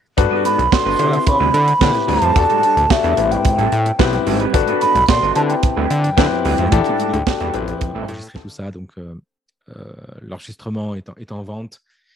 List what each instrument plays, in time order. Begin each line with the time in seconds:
0.17 analog synth bass G1, grand piano D4 F#4 A4 B4, muted clean electric guitar stroke, kick, closed hi-hat
0.31 clean electric guitar B3 D4 F#4 B4
0.44 clean electric guitar B3 D4 F#4 B4, ocarina B5, closed hi-hat
0.58 analog synth bass B1, muted clean electric guitar stroke, closed hi-hat
0.72 grand piano D4 F#4 A4 B4, ocarina C6, muted clean electric guitar stroke, kick, snare
0.86 analog synth bass G1, clean electric guitar B3 D4 F#4 B4
0.99 analog synth bass D3, grand piano C4 E4 G4 B4, muted clean electric guitar stroke, closed hi-hat
1.13 muted clean electric guitar stroke, closed hi-hat
1.27 ocarina B5, muted clean electric guitar stroke, kick, closed hi-hat
1.40 analog synth bass D2, clean electric guitar G3 C4 E4 B4
1.54 analog synth bass D3, muted clean electric guitar stroke, closed hi-hat
1.67 muted clean electric guitar stroke, closed hi-hat
1.81 analog synth bass D3, grand piano C4 E4 G4 B4, muted clean electric guitar stroke, kick, snare
1.95 muted clean electric guitar stroke, closed hi-hat
2.08 analog synth bass D2, clean electric guitar G3 C4 E4 B4, ocarina A5, open hi-hat
2.22 analog synth bass F2, clean electric guitar G3 C4 E4 C5, closed hi-hat
2.35 analog synth bass E2, grand piano D4 F#4 G4 A4, muted clean electric guitar stroke, kick, closed hi-hat
2.49 clean electric guitar G3 D4 F#4 A4, closed hi-hat
2.63 clean electric guitar G3 D4 F#4 A4, closed hi-hat
2.76 analog synth bass D2, muted clean electric guitar stroke, closed hi-hat
2.90 grand piano D4 F#4 G4 A4, ocarina E5, muted clean electric guitar stroke, kick, snare
3.04 analog synth bass E2, clean electric guitar G3 D4 F#4 A4, closed hi-hat
3.17 analog synth bass A1, grand piano C4 E4 G4 B4, muted clean electric guitar stroke, closed hi-hat
3.31 ocarina G5, muted clean electric guitar stroke, closed hi-hat
3.45 muted clean electric guitar stroke, kick, closed hi-hat
3.58 analog synth bass A1, clean electric guitar G3 C4 E4 A4, closed hi-hat
3.72 analog synth bass A2, muted clean electric guitar stroke, closed hi-hat
3.86 muted clean electric guitar stroke, closed hi-hat
3.99 analog synth bass B1, grand piano C4 E4 G4 B4, muted clean electric guitar stroke, kick, snare
4.13 muted clean electric guitar stroke, closed hi-hat
4.26 analog synth bass G#1, clean electric guitar G3 C4 E4 A4, open hi-hat
4.40 clean electric guitar G3 C4 E4 B4, closed hi-hat
4.53 analog synth bass G1, grand piano D4 F#4 A4 B4, muted clean electric guitar stroke, kick, closed hi-hat
4.67 clean electric guitar B3 D4 F#4 B4, closed hi-hat
4.81 clean electric guitar B3 D4 F#4 B4, ocarina B5, closed hi-hat
4.95 analog synth bass B1, muted clean electric guitar stroke, closed hi-hat
5.08 grand piano D4 F#4 A4 D5, ocarina C6, muted clean electric guitar stroke, kick, snare
5.22 analog synth bass G1, clean electric guitar B3 D4 F#4 B4
5.35 analog synth bass D3, grand piano C4 E4 G4 B4, ocarina A5, muted clean electric guitar stroke, closed hi-hat
5.49 ocarina G5, muted clean electric guitar stroke, closed hi-hat
5.63 muted clean electric guitar stroke, kick, closed hi-hat
5.76 analog synth bass D2, clean electric guitar G3 C4 E4 B4
5.90 analog synth bass D3, muted clean electric guitar stroke, closed hi-hat
6.04 muted clean electric guitar stroke, closed hi-hat
6.17 analog synth bass D3, grand piano C4 E4 G4 B4, muted clean electric guitar stroke, kick, snare
6.31 muted clean electric guitar stroke
6.45 analog synth bass D2, clean electric guitar G3 C4 E4 B4, open hi-hat
6.58 analog synth bass F2, clean electric guitar G3 C4 E4 C5, closed hi-hat
6.72 analog synth bass E2, grand piano D4 E4 G4 A4, muted clean electric guitar stroke, kick, closed hi-hat
6.86 clean electric guitar G3 D4 F#4 A4, closed hi-hat
7.00 clean electric guitar G3 D4 F#4 A4, closed hi-hat
7.13 analog synth bass D2, muted clean electric guitar stroke, closed hi-hat
7.26 grand piano D4 F#4 G4 A4, muted clean electric guitar stroke, kick, snare
7.40 analog synth bass E2, clean electric guitar G3 D4 F#4 A4, closed hi-hat
7.53 analog synth bass A1, grand piano C4 E4 G4 B4, muted clean electric guitar stroke, closed hi-hat
7.68 muted clean electric guitar stroke, closed hi-hat
7.81 muted clean electric guitar stroke, kick, closed hi-hat
7.95 analog synth bass A1, clean electric guitar G3 C4 E4 A4
8.08 analog synth bass A2, muted clean electric guitar stroke, closed hi-hat
8.22 muted clean electric guitar stroke, closed hi-hat
8.35 analog synth bass D2, grand piano C4 E4 G4 A4, muted clean electric guitar stroke, kick, snare
8.49 analog synth bass D3, muted clean electric guitar stroke
8.63 clean electric guitar G3 C4 D4 A4, open hi-hat
8.76 analog synth bass D#2, clean electric guitar G3 C4 D4 B4, closed hi-hat